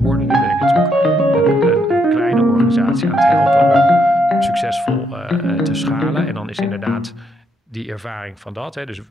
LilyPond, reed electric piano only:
<<
  \new Staff \with { instrumentName = "Reed electric piano" } { \time 4/4 \key bes \dorian \tempo 4 = 106 r8 <g'' aes''>8 f''16 ees''16 des''16 ees''16 des''16 bes'16 aes'16 bes'16 aes'16 f'16 ees'16 f'16 | bes4 r8 <f'' g'' aes''>8 <des'' f''>8 <e'' f''>4.~ | <e'' f''>8 r2. r8 | r1 | }
  \new Staff \with { instrumentName = "Reed electric piano" } { \clef bass \time 4/4 \key bes \dorian <f aes des'>8 r4. <f aes des'>8 r4. | <des aes c'>1 | r4. <f aes des'>4. r4 | r1 | }
>>